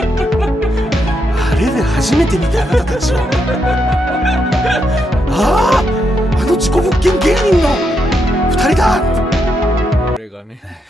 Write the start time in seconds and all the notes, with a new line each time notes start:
Already playing: E3 G3 B3 F#4
0.02 E1 A4 E5
0.17 F#5
0.32 A1 C#3 E3 A3 E4, kick
0.47 C#4
0.62 A1 G#4
0.77 A4
0.92 A1 C#5, kick, snare
1.07 G#5
1.22 A1
1.37 A4
1.52 G#4, kick
1.67 C#4
1.82 A1
1.97 C#4
2.12 A1 G#4, kick, snare
2.27 A4
2.42 A1 C#5
2.57 G#5
2.72 B1 C#3 F#3 B3 D#4, kick
2.87 C#4
3.02 B1 D#4
3.17 B4
3.32 B1 C#5, kick, snare
3.47 D#5
3.62 B1 F#5
3.77 B4
3.92 D#4, kick
4.07 C#4
4.22 B1
4.37 C#4
4.52 B1 D#4, kick, snare
4.67 B4
4.82 B1 C#5 D#5
4.97 D#5
5.12 F#1 A3 F#4 B4, kick
5.27 C#4
5.42 F#1 F#4
5.57 A4
5.72 F#1 A4 C#5, kick, snare
5.87 F#5
6.02 F#1
6.17 A4
6.32 F#4, kick
6.47 C#4
6.62 F#1
6.77 C#4
6.86 B4
6.92 F#1 F#4 C#5, kick, clap
7.07 A4, clap
7.22 F#1 C#5, clap
7.37 F#5, clap
7.52 E1 E3 F#3 G#3 B3 E4 F#4 G#4 E5, kick, crash
7.67 G#3
7.82 E4
7.97 E1 E4 F#4 G#4
8.05 G#5
8.12 E1 G#4 F#5, kick, snare
8.27 E4 F#4 G#4 E5
8.42 E1
8.57 F#4
8.72 E1 E4 F#4 G#4 E5, kick
8.87 G#3
9.02 E1
9.17 G#3 E4 F#4 G#4
9.32 E1 E4, kick, snare
9.47 E4 F#4 G#4
9.62 A1 G#4
9.77 E5
9.92 B1 D#3 F#3 D#4 F#4 B4 D#5, kick
10.07 B3